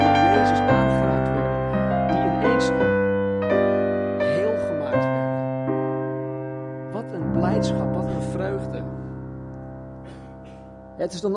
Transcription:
Already playing: G1 G2 D3 B3 D5 F5
0.00 D4 G5
0.06 F5
0.15 G5
0.34 B3 G5
0.68 C2 C3 C5
1.02 G3
1.37 C4
1.73 G3 D#5
1.91 F5
2.09 D#4 G5
2.44 C4 B4 C6
2.80 G2 B4
3.42 D#5
3.50 B3 F4 G4 D5
4.20 D5
4.93 C3 C5
5.67 C4 D#4 G4
7.21 C2
7.27 G2
7.34 C3
7.42 G3
7.48 D#4
7.54 C5

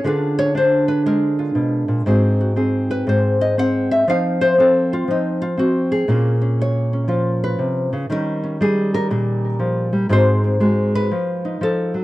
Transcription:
0.04 D3 D4 F4 G#4 B4
0.39 C#5
0.55 D4 C5
0.88 B4
1.06 G#3 A#4
1.39 F4
1.55 B2
1.88 A#2
2.06 G#2 C4 F#4 G#4
2.41 F#4
2.56 C4 G#4
2.91 B4
3.07 G#2 C5
3.41 D#5
3.58 C4 F#5
3.91 E5
4.07 F3 C4 D#4 F5
4.41 C5
4.58 C4 A4
4.93 F4
5.08 F3 D#4
5.42 F4
5.57 C4 F#4
5.92 G#4
6.08 A#2 A#3 C#4 F4
6.41 C#4
6.61 C#5
6.93 C#4
7.08 F3 F4
7.44 B4
7.59 C3
7.93 C#3
8.10 D#3 G3 C#4 D#4 A#4
8.44 C#4
8.61 G3 G#4
8.94 A#4
9.10 A#2 A#4
9.59 F3
9.93 G3
10.09 G#2 G#3 C4 F#4 C5
10.44 C4
10.60 G#3 F#4
10.95 B4
11.11 F3
11.45 D#4
11.61 F3 A4
11.94 F#3

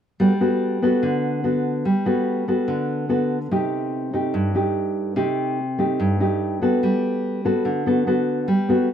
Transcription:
0.20 G3 B3 F#4 A4
0.40 B3 F#4 A4
0.82 B3 F#4 A4
1.03 D3
1.44 B3 F#4 A4
1.85 G3
2.06 B3 F#4 A4
2.48 B3 F#4 A4
2.68 D3
3.09 B3 F#4 A4
3.51 C3 A3 D#4 G4
4.13 A3 D#4 G4
4.34 G2
4.55 A3 D#4 G4
5.16 C3 A3 D#4 G4
5.78 A3 D#4 G4
6.00 G2
6.20 A3 D#4 G4
6.62 B3 F#4 A4
6.83 G3
7.45 B3 F#4 A4
7.65 D3
7.86 B3 F#4 A4
8.07 B3 F#4 A4
8.48 G3
8.69 B3 F#4 A4

